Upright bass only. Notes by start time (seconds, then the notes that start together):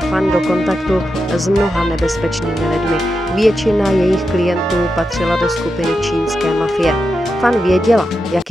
0.01 C2
0.86 B1
1.71 A#1
2.13 G#1
2.57 G1
3.26 B1
3.42 C2
4.27 F2
4.69 A1
5.13 A#1
5.83 F#1
5.98 G1
6.68 muted upright bass stroke
6.83 C2
7.25 D#2
7.68 F2